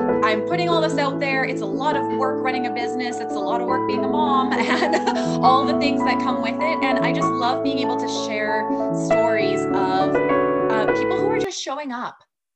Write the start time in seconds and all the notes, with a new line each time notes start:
Already playing: A2 E3 G#3 B3 E4 A4 B4 C#5
0.08 A2 B4
0.30 E4
0.51 E3
0.70 E4 A4
0.91 C#4
1.12 E4
1.32 A3
1.52 E4
1.72 C#4
1.91 A2 A5
2.12 A3
2.23 D5
2.32 D4
2.52 F#5
2.81 A4
3.11 F#5
3.30 D4
3.40 D5
3.48 F#3
3.68 A2 B5
3.88 G#3
3.98 E5
4.08 B3
4.26 G#5
4.56 B4
4.85 G#5
5.06 B3
5.15 E5
5.24 E3
5.44 A2 C#6
5.62 B3
5.72 E5
5.82 C#4
6.00 B5
6.30 C#5
6.59 B5
6.81 C#4
6.91 E5
7.00 E3
7.21 A2 C#6
7.42 A3
7.52 E5
7.64 C#4
7.83 A5
8.15 C#5
8.47 A5
8.69 C#4
8.80 E5
8.89 E3
9.10 A2 E5
9.40 D3 F#4
9.70 C#4 F#4
10.00 D3 F#4 D5
10.15 B4
10.29 C#4 F#4 C#5
10.59 D3 F#4
10.88 A2 B4
11.18 D3 F#4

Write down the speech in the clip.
I'm putting all this out there. It's a lot of work running a business. It's a lot of work being a mom and all the things that come with it. And I just love being able to share stories of uh, people who are just showing up.